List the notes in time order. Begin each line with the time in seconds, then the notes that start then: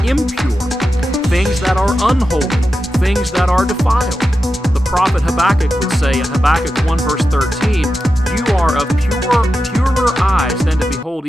0.07 B1, cross-stick, closed hi-hat, shaker
0.18 B1 B3, open hi-hat
0.29 closed hi-hat, shaker
0.39 D4, kick, cross-stick, clap, closed hi-hat, swell, shaker
0.50 B1, open hi-hat, shaker
0.60 B1 B3, open hi-hat
0.71 B3, cross-stick, closed hi-hat, shaker
0.81 F#4, kick, clap, closed hi-hat, shaker
0.92 B1, closed hi-hat, shaker
1.03 B1 C4, cross-stick, open hi-hat
1.14 D4, closed hi-hat, shaker
1.24 B2 B3, kick, closed hi-hat, crash, impact, shaker
1.35 B1, open hi-hat, shaker
1.45 B1 B4, cross-stick, open hi-hat
1.56 closed hi-hat, shaker
1.67 B1 G4, kick, clap, closed hi-hat, shaker
1.77 B1, cross-stick, closed hi-hat, shaker
1.88 B1 B3, open hi-hat
1.99 closed hi-hat, shaker
2.09 D4, kick, cross-stick, closed hi-hat, shaker
2.20 B1, closed hi-hat, shaker
2.30 B1 B4, open hi-hat
2.41 F#3 B3 F#4, cross-stick, closed hi-hat, shaker
2.52 B3, kick, clap, closed hi-hat, shaker
2.62 B1 F#3 B3 F#4, closed hi-hat, shaker
2.73 B1 B3, cross-stick, open hi-hat
2.84 closed hi-hat, shaker
2.94 B3, kick, closed hi-hat, shaker
3.05 B1, cross-stick, open hi-hat, shaker
3.15 B1 B4, open hi-hat
3.26 closed hi-hat, shaker
3.37 B1 G4, kick, cross-stick, clap, closed hi-hat, shaker
3.48 B1, closed hi-hat, shaker
3.58 B1 B3, open hi-hat
3.69 F#3 B3 F#4, cross-stick, closed hi-hat, shaker
3.79 D4, kick, closed hi-hat, shaker
3.90 B1, closed hi-hat, shaker
4.01 B1 B4, cross-stick, open hi-hat
4.11 closed hi-hat, shaker
4.22 B3, kick, clap, closed hi-hat, shaker
4.33 B1, cross-stick, closed hi-hat, shaker
4.43 B1 B3, open hi-hat
4.54 closed hi-hat, shaker
4.64 B3, kick, cross-stick, closed hi-hat, shaker
4.75 B1, open hi-hat, shaker
4.86 B1 B4, open hi-hat
4.97 cross-stick, closed hi-hat, shaker
5.07 B1 G4, kick, clap, closed hi-hat, shaker
5.18 B1, closed hi-hat, shaker
5.28 B1 B3, cross-stick, open hi-hat
5.39 closed hi-hat, shaker
5.50 D4, kick, closed hi-hat, shaker
5.60 B1, cross-stick, closed hi-hat, shaker
5.71 B1 B4, open hi-hat
5.82 F#3 B3 F#4, closed hi-hat, shaker
5.92 B3, kick, cross-stick, clap, closed hi-hat, shaker
6.03 B1 F#3 B3 F#4, closed hi-hat, shaker
6.13 B1 B3, open hi-hat
6.24 cross-stick, closed hi-hat, shaker
6.34 B3, kick, closed hi-hat, shaker
6.46 B1, open hi-hat, shaker
6.56 B1 B4, cross-stick, clap, open hi-hat
6.67 closed hi-hat, shaker
6.77 B1 G4, kick, clap, closed hi-hat, shaker
6.88 B1, cross-stick, closed hi-hat, shaker
6.98 B1 B3, open hi-hat
7.09 closed hi-hat, shaker
7.20 D4, kick, cross-stick, closed hi-hat, shaker
7.31 B1, open hi-hat, shaker
7.41 B1 B4, open hi-hat
7.52 cross-stick, closed hi-hat, shaker
7.62 B3, kick, clap, closed hi-hat, shaker
7.73 B1, closed hi-hat, shaker
7.83 B1 B3, cross-stick, open hi-hat
7.95 closed hi-hat, shaker
8.05 B3, kick, closed hi-hat, shaker
8.16 B1, open hi-hat, shaker
8.26 B1 B4, cross-stick, open hi-hat
8.37 closed hi-hat, shaker
8.47 B1 G4, kick, clap, closed hi-hat, shaker
8.58 B1, cross-stick, closed hi-hat, shaker
8.69 B1 B3, open hi-hat
8.80 closed hi-hat, shaker
8.90 D4, kick, cross-stick, closed hi-hat, shaker
9.01 B1, closed hi-hat, shaker
9.11 B1 B4, open hi-hat
9.22 F#3 B3 F#4, cross-stick, closed hi-hat, shaker
9.32 B3, kick, clap, closed hi-hat, shaker
9.43 B1 F#3 B3 F#4, closed hi-hat, shaker
9.54 B1 B3, cross-stick, open hi-hat
9.65 closed hi-hat, shaker
9.75 B3, kick, closed hi-hat, shaker
9.86 B1, cross-stick, open hi-hat, shaker
9.96 B1 B4, open hi-hat
10.07 closed hi-hat, shaker
10.18 B1 G4, kick, cross-stick, clap, closed hi-hat, shaker
10.28 B1, closed hi-hat, shaker
10.39 B1 B3, open hi-hat
10.50 F#3 B3 F#4, cross-stick, closed hi-hat, shaker
10.60 D4, kick, closed hi-hat, shaker
10.71 B1, closed hi-hat, shaker
10.81 B1 B4, cross-stick, open hi-hat
10.92 closed hi-hat, shaker